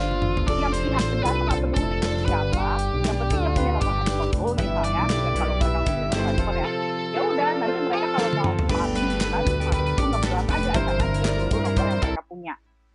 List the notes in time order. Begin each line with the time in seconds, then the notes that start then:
Already playing: G1 G2 G3 D4 F4 A4 B4 C5
0.11 high tom
0.22 mid tom
0.37 floor tom
0.47 F1 C3 D4 F4 A4 D5, kick, crash
0.72 C5, closed hi-hat
0.88 A1
0.97 D4 F4 A4 C5, snare, clap, closed hi-hat
1.23 C2 D4 F4 A4 B4, closed hi-hat
1.49 D4 F4 A4 C5, kick, closed hi-hat
1.74 F1 A4, kick, closed hi-hat
2.02 F1 D4 F4 C5, snare, clap, closed hi-hat
2.17 snare
2.26 G1 G2 D3 D4 G4 B4, kick, closed hi-hat
2.53 G1 G4, kick, closed hi-hat
2.79 closed hi-hat
2.94 B1
3.04 D4 G4 D5, snare, clap, closed hi-hat
3.30 D2 D4 G4 A4, kick, closed hi-hat
3.43 F4
3.55 D4 G4 B4, kick, closed hi-hat
3.81 G1 G4, kick, closed hi-hat
4.07 D4 G4 B4, snare, clap, closed hi-hat
4.22 snare
4.33 F1, kick, closed hi-hat
4.47 closed hi-hat
4.58 G1 G2 E3 G3 B3 E4 G4 B4 E5, kick, closed hi-hat
4.84 D5, closed hi-hat
4.98 B1
5.09 G3 B3 E4 G4 A4 D5, snare, clap, closed hi-hat
5.35 B1 G3 B3 E4 G4 B4, closed hi-hat
5.60 E4 G4 B4 E5, kick, closed hi-hat
5.86 G1 G3 B3 E4 G4, kick, closed hi-hat
6.12 G1 G3 B3 E4 G4 A4 C5, snare, clap, closed hi-hat
6.27 snare
6.37 F1 C3 F3 C4 F4 A4 C5, kick, closed hi-hat
6.63 F3 C4 F4 A4
7.14 F3 C4 F4 A4 B4
7.39 F3 C4 F4 A4 D5
7.66 F4 A4 C5
7.90 F3 C4 F4 A4
8.17 F3 C4 F4 A4 C5, snare
8.33 high tom
8.43 F3 C4 F4 A4, mid tom
8.59 floor tom
8.69 G1 G2 D3 A3 B3 D4 G4 A4 B4, kick, crash
8.84 closed hi-hat
8.95 B4, closed hi-hat
9.08 A3 B3 D4 G4, closed hi-hat
9.20 G4 A4 B4, snare, clap
9.46 D2 G4 A4 B4, kick, closed hi-hat
9.60 A3 B3 D4 G4, closed hi-hat
9.72 G4 A4 A#4 B4, kick, closed hi-hat
9.79 B4
9.87 closed hi-hat
9.97 A1 A3 B3 D4 G4 D5, kick, closed hi-hat
10.13 closed hi-hat
10.22 A3 B3 D4 G4 A4 B4, snare, clap
10.38 snare, closed hi-hat
10.48 F1 A3 B3 D4 G4 B4, kick, open hi-hat
10.63 closed hi-hat
10.73 G1 G2 E3 G3 C4 E4 A#4 C5, kick, closed hi-hat
10.88 closed hi-hat
10.99 A#4, kick, closed hi-hat
11.13 G3 C4 E4 A#4, closed hi-hat
11.25 E4 A#4, snare, clap
11.27 D5, clap
11.40 closed hi-hat
11.51 G2 E4 A#4 C5, kick, closed hi-hat
11.64 G3 C4 E4 A#4, closed hi-hat
11.76 E4 A#4 C5 D5, kick, closed hi-hat
11.91 closed hi-hat
12.02 C2 G3 C4 E4 A4 A#4, kick, closed hi-hat